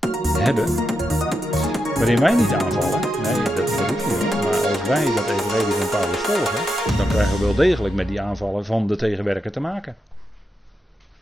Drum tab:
CC |----------------|----------------|----------------|----------------|
HH |xxoxxooxxxoxxxox|xxoxxooxxxoxxxox|xxoxxooxxxoxxxox|xxoxxooxxxoxxxox|
SD |----------------|----------------|----------------|----------------|
BD |o---o---o---o---|o---o---o---o---|o---o---o---o---|o-o-o-o-oooooooo|

CC |--x-------------|
HH |----------------|
SD |o---------------|
BD |o-o-------------|